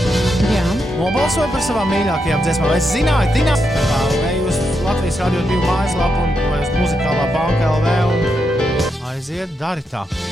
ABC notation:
X:1
M:4/4
L:1/16
Q:"Swing" 1/4=162
K:Em
V:1 name="Harp"
z8 z2 g2 b2 ^g2 | a2 b2 g2 f2 g2 B2 d2 f2 | g2 f2 e2 d2 c2 A2 z4 | z8 z2 b2 a2 f2 |
g2 B2 d2 f2 g2 e2 d2 ^c2 | c2 E2 G2 B2 (3c2 B2 c2 d2 c2 |]
V:2 name="Steel-string acoustic guitar"
[B,,F,A,^DF]2 z2 [B,,F,A,DF] z3 [B,,F,A,DF]2 z2 [B,,F,A,DF] z3 | [E,B,DG]2 z2 [E,B,DG] z3 [E,B,DG]2 z2 [E,B,DG] z3 | [E,G,CEA]2 z2 [E,G,CEA] z3 [E,G,CEA]2 z2 [E,G,CEA] z3 | [E,B,DG]2 z2 [E,B,DG] z3 [E,B,DG]2 z2 [E,B,DG] z3 |
[E,B,DG]2 z2 [E,B,DG] z3 [E,B,DG]2 z2 [E,B,DG] z3 | [E,G,CEA]2 z2 [E,G,CEA] z3 [E,G,CEA]2 z2 [E,G,CEA] z3 |]
V:3 name="Upright bass" clef=bass
B,,,8 F,,,8 | E,,8 B,,,8 | A,,,8 E,,,8 | E,,,8 B,,,8 |
E,,,8 B,,,8 | A,,,8 E,,8 |]